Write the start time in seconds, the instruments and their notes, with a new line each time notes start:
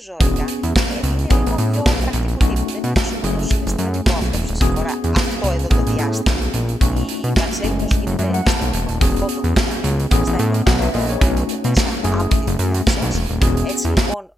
0.20 analog synth bass E1, tine electric piano B3 C#4 F#4 G#4, kick, closed hi-hat
0.36 closed hi-hat
0.48 closed hi-hat
0.63 analog synth bass E2, closed hi-hat
0.76 kick, snare
0.91 closed hi-hat
1.03 analog synth bass C#2, closed hi-hat
1.19 closed hi-hat
1.30 analog synth bass A1, tine electric piano B3 C#4 E4 G#4, kick, closed hi-hat
1.46 analog synth bass A1, closed hi-hat
1.58 analog synth bass A2, closed hi-hat
1.74 closed hi-hat
1.86 analog synth bass B1, kick, snare
2.01 closed hi-hat
2.13 analog synth bass A#1, closed hi-hat
2.28 closed hi-hat
2.40 analog synth bass B1, tine electric piano A3 C#4 D#4 F#4, kick, closed hi-hat
2.56 closed hi-hat
2.68 closed hi-hat
2.84 analog synth bass B2, closed hi-hat
2.96 kick, snare
3.11 closed hi-hat
3.23 analog synth bass F#1, tine electric piano A3 C#4 E4 G#4, closed hi-hat
3.39 closed hi-hat
3.50 kick, closed hi-hat
3.66 analog synth bass F#1, closed hi-hat
3.79 analog synth bass F#2, closed hi-hat
3.94 closed hi-hat
4.06 kick, snare
4.21 analog synth bass B1, closed hi-hat
4.33 analog synth bass E1, closed hi-hat
4.48 analog synth bass D#1, closed hi-hat
4.60 analog synth bass E1, tine electric piano B3 C#4 F#4 G#4, kick, closed hi-hat
4.76 closed hi-hat
4.89 closed hi-hat
5.04 analog synth bass E2, closed hi-hat
5.16 kick, snare
5.31 closed hi-hat
5.44 analog synth bass C#2, closed hi-hat
5.59 closed hi-hat
5.70 analog synth bass A1, tine electric piano B3 C#4 E4 G#4, kick, closed hi-hat
5.87 analog synth bass A1, closed hi-hat
5.99 analog synth bass A2, closed hi-hat
6.14 closed hi-hat
6.26 analog synth bass B1, kick, snare
6.42 closed hi-hat
6.54 analog synth bass A#1, closed hi-hat
6.69 closed hi-hat
6.80 analog synth bass B1, tine electric piano A3 C#4 D#4 F#4, kick, closed hi-hat
6.96 closed hi-hat
7.09 closed hi-hat
7.24 analog synth bass B2, closed hi-hat
7.36 kick, snare
7.51 closed hi-hat
7.63 analog synth bass F#1, tine electric piano A3 C#4 E4 G4, closed hi-hat
7.71 tine electric piano G#3
7.79 closed hi-hat
7.91 kick, closed hi-hat
8.07 analog synth bass F#1, closed hi-hat
8.19 analog synth bass F#2, tine electric piano E5, closed hi-hat
8.34 tine electric piano F#5, closed hi-hat
8.46 tine electric piano A5, kick, snare
8.61 analog synth bass B1, closed hi-hat
8.73 analog synth bass E1, closed hi-hat
8.89 analog synth bass D#1, closed hi-hat
9.00 analog synth bass E1, tine electric piano B3 C#4 F#4 G#4, kick, closed hi-hat
9.16 closed hi-hat
9.29 closed hi-hat
9.44 analog synth bass E2, closed hi-hat
9.56 kick, snare
9.71 closed hi-hat
9.84 analog synth bass C#2, closed hi-hat
10.00 closed hi-hat
10.11 analog synth bass A1, tine electric piano B3 C#4 E4 G#4, kick, closed hi-hat
10.27 analog synth bass A1, closed hi-hat
10.39 analog synth bass A2, closed hi-hat
10.54 closed hi-hat
10.66 analog synth bass B1, tine electric piano C#5 F#5, kick, snare
10.82 tine electric piano B4 E5, closed hi-hat
10.94 analog synth bass A#1, tine electric piano A4 D#5, open hi-hat
11.09 tine electric piano G#4 C#5, closed hi-hat
11.21 analog synth bass B1, tine electric piano A3 C#4 D4 F#4, kick, closed hi-hat
11.28 tine electric piano D#4
11.37 closed hi-hat
11.49 closed hi-hat
11.64 analog synth bass B2, closed hi-hat
11.77 kick, snare
11.92 closed hi-hat
12.03 analog synth bass F#1, tine electric piano A3 C#4 E4 G#4, closed hi-hat
12.20 closed hi-hat
12.31 kick, closed hi-hat
12.47 analog synth bass F#1, closed hi-hat
12.59 analog synth bass F#2, closed hi-hat
12.74 closed hi-hat
12.87 kick, snare
13.02 analog synth bass B1, closed hi-hat
13.14 analog synth bass E1, open hi-hat
13.29 analog synth bass D#1, closed hi-hat
13.41 analog synth bass E1, tine electric piano B3 C#4 F#4 G#4, kick, closed hi-hat
13.57 closed hi-hat
13.69 closed hi-hat
13.85 analog synth bass E2, closed hi-hat
13.97 kick, snare